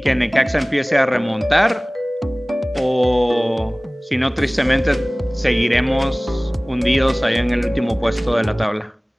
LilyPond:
<<
  \new Staff \with { instrumentName = "Marimba" } { \time 4/4 \key a \dorian \tempo 4 = 111 r8 e''4 c''8 r8 d''4 b'8 | r8 d''4 b'8 a'4. r8 | r8 c''8 b'4 a'8. c''8. r8 | r8 cis''8 b'4 cis''8. a'8. r8 | }
  \new Staff \with { instrumentName = "Synth pluck" } { \time 4/4 \key a \dorian <g b d' e'>8 <g b d' e'>4 r8 <g b d' g'>4 r4 | <a c' d' fis'>8 <a c' d' fis'>4 r8 <a b dis' fis'>4 r4 | <a c' e' g'>8 r8 <a c' e' g'>4 r4. <a cis' e' g'>8~ | <a cis' e' g'>8 r8 <a cis' e' g'>4 r4. <a cis' e' g'>8 | }
  \new Staff \with { instrumentName = "Pipe organ" } { \time 4/4 \key a \dorian r1 | r1 | c'2.~ c'8 cis'8~ | cis'1 | }
  \new Staff \with { instrumentName = "Pipe organ" } { \clef bass \time 4/4 \key a \dorian r1 | r1 | <g a>1~ | <g a>1 | }
  \new Staff \with { instrumentName = "Analog synth bass" } { \clef bass \time 4/4 \key a \dorian r1 | r1 | r8 a,,4 a,,4 a,,4 a,,8~ | a,,8 a,,4 a,,4 a,,4 a,8 | }
  \new DrumStaff \with { instrumentName = "Drums" } \drummode { \time 4/4 bd8. bd16 <hc sn>4 r8 bd8 <hc sn>4 | bd8. bd16 <hc sn>8 bd8 r8 bd8 tommh8 toml16 tomfh16 | <cymc bd>8. bd16 <hc sn>8 bd8 r8 bd8 <hc sn>4 | <hh bd>8 hh16 bd16 <hc hh sn>8 <hh bd>16 hh16 hh8 <hh bd>8 <hc hh sn>8 <hh bd>8 | }
>>